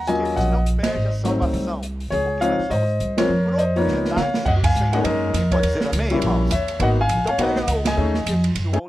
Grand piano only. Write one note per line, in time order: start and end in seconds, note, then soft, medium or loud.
0.07 0.51 F#3 medium
0.07 0.51 A#3 soft
0.07 0.52 C#4 soft
0.07 0.52 F4 medium
0.07 0.36 D#5 medium
0.07 0.38 G#5 medium
0.36 0.65 D#5 medium
0.36 0.64 F#5 medium
0.83 1.12 C5 soft
0.83 1.11 D#5 medium
1.24 1.68 F#3 soft
1.24 1.68 A3 soft
1.24 1.68 C4 soft
1.24 1.68 D#4 soft
2.10 2.40 G#4 medium
2.10 2.38 C#5 medium
2.41 2.57 F3 soft
2.41 2.57 G#3 soft
2.41 2.57 C4 soft
2.41 2.58 D#4 medium
2.41 2.69 C#5 medium
2.41 2.68 F5 medium
2.71 3.15 C5 medium
2.71 3.19 D#5 medium
3.17 3.28 F3 medium
3.17 3.28 G#3 medium
3.17 3.28 C4 medium
3.17 3.29 F4 medium
3.17 3.56 A#4 medium
3.17 3.56 C#5 medium
3.58 3.75 C5 medium
3.58 3.75 D#5 medium
3.76 4.14 F3 medium
3.76 4.15 A#3 soft
3.76 4.15 B3 soft
3.76 4.15 D#4 medium
3.76 4.15 A#4 soft
3.76 4.14 C#5 medium
4.17 4.45 C#5 medium
4.17 4.47 F5 medium
4.45 4.53 D#5 medium
4.45 4.50 F#5 medium
4.64 4.92 F5 medium
4.64 4.94 G#5 medium
4.93 5.32 G#3 medium
4.93 5.32 A#3 medium
4.93 5.32 C#4 medium
4.93 5.32 D#4 medium
4.93 5.00 D#5 medium
4.93 4.98 F#5 medium
5.04 5.49 A#4 medium
5.04 5.53 D#5 medium
5.52 6.07 A#4 medium
5.52 6.06 C#5 medium
6.11 6.49 G3 medium
6.11 6.49 A#3 medium
6.11 6.49 C#4 medium
6.11 6.49 E4 medium
6.52 6.80 C#5 medium
6.52 6.79 E5 medium
6.80 6.96 A#3 medium
6.80 6.96 B3 medium
6.80 6.96 D#4 medium
6.80 6.96 F#4 medium
6.80 6.88 F#5 medium
6.84 6.89 D#5 medium
7.01 7.27 F5 medium
7.01 7.27 G#5 loud
7.29 7.39 C#5 medium
7.29 7.40 F5 medium
7.38 7.54 A#3 medium
7.38 7.54 B3 soft
7.38 7.55 D#4 soft
7.38 7.55 F#4 medium
7.38 7.84 D#5 medium
7.38 7.83 F#5 medium
7.87 8.41 D#5 medium
7.87 8.41 G#5 medium
7.97 8.13 A3 medium
7.97 8.13 C#4 medium
7.97 8.13 D#4 soft
7.97 8.13 G#4 medium
8.73 8.80 A3 medium
8.73 8.80 C#4 medium
8.73 8.80 D#4 medium
8.73 8.80 G#4 medium